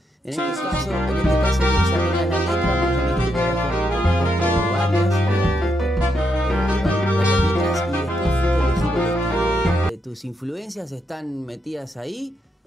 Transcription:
0.36 horn section C4 F4
0.55 horn section C4 D#4
0.72 upright bass C2, horn section C4 D#4
0.90 grand piano G3 G4 A#4, horn section D4 F4
1.07 horn section D#4 G4
1.24 upright bass C2, grand piano D#3 D#4 D#5, horn section D#4 G4
1.42 grand piano G3 G4 A#4, horn section G4 A#4
1.60 grand piano G3 G4 A#4, horn section G4 A#4
1.77 upright bass F2
1.95 grand piano F3 F4 F5, horn section D#4 G4
2.12 grand piano F3 F4 F5, horn section C4 F4
2.29 horn section D#4 G4
2.47 grand piano G#3 G#4 C5, horn section C4 F4
2.64 upright bass C2
2.81 grand piano F3 F4 F5
2.99 grand piano G#3 G#4 C5
3.17 upright bass A#1, horn section C4 G4
3.34 grand piano F3 F4 F5, horn section D4 F4
3.53 horn section D4 F4
3.69 grand piano G#3 G#4 A#4, horn section D#4 G4
3.88 horn section F4 G#4
4.04 upright bass F2, grand piano F3 F4 F5, horn section F4 G#4
4.22 grand piano G#3 G#4 A#4, horn section F4 A#4
4.39 grand piano G#3 G#4 A#4, horn section D4 F4
4.56 upright bass G2
4.75 grand piano F3 F4 F5, horn section F4 G#4
4.92 grand piano F3 F4 F5, horn section D4 F4
5.10 horn section D#4 G4
5.27 grand piano B3 B4 D5, horn section D4 G4
5.44 upright bass D2
5.61 grand piano F3 F4 F5
5.80 grand piano B3 B4 D5
5.97 upright bass C2, horn section D4 F4
6.15 grand piano D#3 D#4 D#5, horn section C4 D#4
6.34 horn section C4 D#4
6.50 grand piano G3 G4 A#4, horn section D4 F4
6.68 horn section D#4 G4
6.85 upright bass G2, grand piano D#3 D#4 D#5, horn section D#4 G4
7.03 grand piano G3 G4 A#4, horn section G4 A#4
7.20 grand piano G3 G4 A#4, horn section G4 A#4
7.38 upright bass F2
7.55 grand piano F3 F4 F5, horn section D#4 G4
7.73 grand piano F3 F4 F5, horn section C4 F4
7.92 horn section D#4 G4
8.07 grand piano G#3 G#4 C5, horn section C4 F4
8.25 upright bass C2
8.43 grand piano F3 F4 F5
8.60 grand piano G#3 G#4 C5
8.77 upright bass A#1, horn section G#3 D4
8.95 grand piano F3 F4 F5, horn section C4 D#4
9.14 horn section D4 F4
9.31 grand piano G#3 F4 A#4, horn section G4 A#4
9.65 upright bass F2, grand piano F3 F4 F5, horn section D#4 G4
9.83 grand piano G#3 G#4 A#4

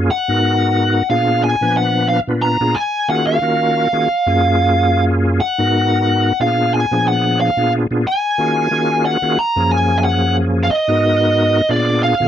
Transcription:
Already playing: tonewheel organ F#2 A#3 C#4 F4 G#4
0.11 lead electric guitar F#5
0.28 tonewheel organ G#2 B3 D#4 F#4 A#4
1.10 tonewheel organ A#2 B3 D4 F4 G#4, lead electric guitar F5
1.44 lead electric guitar G#5
1.61 tonewheel organ A#2 F3 B3 D4 B4
1.77 lead electric guitar F#5
2.09 lead electric guitar F5
2.27 tonewheel organ A#2 B3 D4 F4 B4
2.42 lead electric guitar A#5
2.60 tonewheel organ A#2 B3 D4 F4 G#4
2.75 lead electric guitar G#5
3.08 tonewheel organ D#3 A#3 C#4 F4 F#4 G#4, lead electric guitar F#5
3.27 lead electric guitar F5
3.42 tonewheel organ D#3 A#3 C#4 F4 F#4 A#4
3.93 tonewheel organ D#3 A#3 C#4 F4 F#4 G#4
4.27 tonewheel organ F#2 A#3 C#4 F4 G#4
5.40 lead electric guitar F#5
5.58 tonewheel organ G#2 B3 D#4 F#4 A#4
6.40 tonewheel organ A#2 B3 D4 F4 G#4, lead electric guitar F5
6.74 lead electric guitar G#5
6.91 tonewheel organ A#2 F3 B3 D4 G#4
7.08 lead electric guitar F#5
7.41 lead electric guitar F5
7.57 tonewheel organ A#2 B3 D4 F4 G#4
7.91 tonewheel organ A#2 B3 D4 F4 G#4
8.07 lead electric guitar G#5
8.38 tonewheel organ D#3 A#3 C#4 F4 F#4 G#4
8.71 tonewheel organ D#3 A#3 C#4 F4 F#4 G#4
9.06 lead electric guitar F#5
9.22 tonewheel organ D#3 A#3 C#4 F4 F#4 G#4
9.39 lead electric guitar A#5
9.56 tonewheel organ F#2 F3 A#3 C#4 G#4
9.72 lead electric guitar G#5
9.99 lead electric guitar G#5
10.04 lead electric guitar F#5
10.63 lead electric guitar F5
10.71 lead electric guitar D#5
10.88 tonewheel organ G#2 B3 D#4 F#4 A#4
11.69 tonewheel organ A#2 B3 D4 F4 G#4, lead electric guitar D5
12.03 lead electric guitar F5
12.20 tonewheel organ A#2 D3 B3 F4 G#4

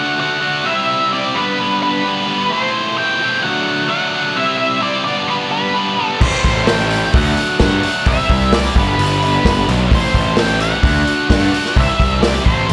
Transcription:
Already playing: distorted electric guitar D3 A3 D4 F#4, lead electric guitar F#5
0.19 distorted electric guitar D3 A3 D4 F#4, lead electric guitar F#5
0.41 distorted electric guitar D3 A3 D4 F#4
0.66 distorted electric guitar C3 G3 C4 E4, lead electric guitar E5
1.12 distorted electric guitar C3 G3 C4 E4, lead electric guitar D5
1.36 distorted electric guitar G2 D3 G3 B3 D4, lead electric guitar B4
1.59 distorted electric guitar G2 D3 G3 B3 D4
1.83 lead electric guitar B4
2.04 distorted electric guitar G2 D3 G3 B3 D4
2.26 distorted electric guitar G2 D3 G3 B3 D4
2.50 distorted electric guitar A2 E3 A3 C4 E4, lead electric guitar C5
2.98 distorted electric guitar A2 E3 A3 C4 E4, lead electric guitar G5
3.20 distorted electric guitar A2 E3 A3 C4 E4
3.43 distorted electric guitar D3 F#3 A3 D4, lead electric guitar F#5
3.89 distorted electric guitar D3 F#3 A3 D4, lead electric guitar F#5
4.13 distorted electric guitar D3 F#3 A3 D4
4.36 distorted electric guitar C3 G3 C4 E4, lead electric guitar E5
4.58 lead electric guitar E5
4.81 distorted electric guitar C3 G3 C4 E4, lead electric guitar D5
5.04 distorted electric guitar G2 D3 G3 B3 D4, lead electric guitar D5
5.27 distorted electric guitar G2 D3 G3 B3 D4, lead electric guitar B4
5.52 lead electric guitar B4
5.74 distorted electric guitar G2 D3 G3 B3 D4
5.98 distorted electric guitar G2 D3 G3 B3 D4
6.05 lead electric guitar A4
6.21 picked electric bass A1, distorted electric guitar A2 E3 A3 C4 E4, lead electric guitar C5, kick, crash
6.44 picked electric bass A1, lead electric guitar C5, kick, open hi-hat
6.67 distorted electric guitar A2 E3 A3 C4 E4, lead electric guitar G5, snare, open hi-hat
6.88 distorted electric guitar A2 E3 A3 C4 E4, open hi-hat
7.12 picked electric bass D2, distorted electric guitar D3 F#3 A3 D4, kick, open hi-hat
7.16 lead electric guitar F#5
7.37 open hi-hat
7.59 picked electric bass G2, distorted electric guitar D3 F#3 A3 D4, lead electric guitar F#5, kick, snare, open hi-hat
7.83 distorted electric guitar D3 F#3 A3 D4, open hi-hat
8.06 picked electric bass C2, distorted electric guitar C3 G3 C4 E4, lead electric guitar E5, kick, open hi-hat
8.29 picked electric bass C2, kick, open hi-hat
8.52 distorted electric guitar C3 G3 C4 E4, lead electric guitar D5, snare, open hi-hat
8.75 picked electric bass G1, distorted electric guitar G2 D3 G3 B3 D4, lead electric guitar B4, kick, open hi-hat
8.98 picked electric bass G1, distorted electric guitar G2 D3 G3 B3 D4, open hi-hat
9.22 lead electric guitar B4, open hi-hat
9.44 picked electric bass G1, distorted electric guitar G2 D3 G3 B3 D4, kick, snare, open hi-hat
9.68 picked electric bass B1, distorted electric guitar G2 D3 G3 B3 D4, open hi-hat
9.89 picked electric bass A1, distorted electric guitar A2 E3 A3 C4 E4, kick, open hi-hat
9.95 lead electric guitar C5
10.14 picked electric bass A1, kick, open hi-hat
10.37 distorted electric guitar A2 E3 A3 C4 E4, lead electric guitar G5, snare, open hi-hat
10.60 distorted electric guitar A2 E3 A3 C4 E4, lead electric guitar F#5, open hi-hat
10.82 picked electric bass D2, distorted electric guitar D3 A3 D4 F#4, kick, open hi-hat
11.07 open hi-hat
11.29 picked electric bass G2, distorted electric guitar D3 A3 D4 F#4, kick, snare, open hi-hat
11.52 distorted electric guitar D3 A3 D4 F#4, open hi-hat
11.66 snare
11.76 picked electric bass C2, distorted electric guitar C3 E3 G3 C4 E4, lead electric guitar E5, kick, open hi-hat
12.00 picked electric bass C2, kick, open hi-hat
12.21 distorted electric guitar C3 E3 G3 C4 E4, lead electric guitar D5, snare, open hi-hat
12.45 picked electric bass A1, distorted electric guitar A2 E3 A3 C4 E4, lead electric guitar C5, kick
12.69 picked electric bass A1, open hi-hat

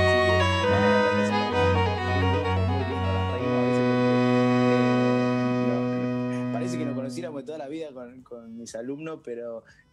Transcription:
Already playing: cello F#2, viola F#4, violin D#5
0.07 violin A#5
0.19 cello F#2, violin C#6
0.29 violin A#5
0.40 viola E4, violin C#5 C#6
0.52 violin A#5
0.63 cello G#2, viola D#4, violin B4
0.74 violin D#5
0.85 violin B4
0.96 violin D#5
1.07 cello G#2, violin B4
1.18 violin D#5
1.30 viola B3, violin G#4 B4
1.41 violin D#5
1.52 cello F#2, viola D#4, violin B4 F#5
1.64 violin D#5
1.75 viola C#4, violin A#4 F#5
1.86 viola B3, violin G#4 D#5
1.97 cello F#2, viola B3, violin F#4 F#5
2.08 violin D#5
2.20 viola C#4, violin A#4 F#5
2.32 viola D#4, violin B4 D#5
2.44 cello F#2, viola C#4, violin A#4 F#5
2.56 violin E5
2.68 viola B3, violin G#4 F#5
2.80 viola A#3, violin F#4 E5
2.92 cello F#2, viola C#4, violin A#4 F#5
3.04 violin E5
3.17 violin F#5
3.29 violin E5
3.41 cello B2, viola F#4, violin B4 D#5

